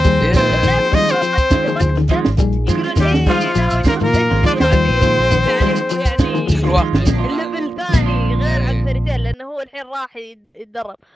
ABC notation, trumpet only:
X:1
M:4/4
L:1/16
Q:"Swing 16ths" 1/4=103
K:Bbmix
V:1 name="Trumpet"
c2 c4 e c6 z3 | z4 G2 F4 B B3 d c- | c12 z4 | z16 |]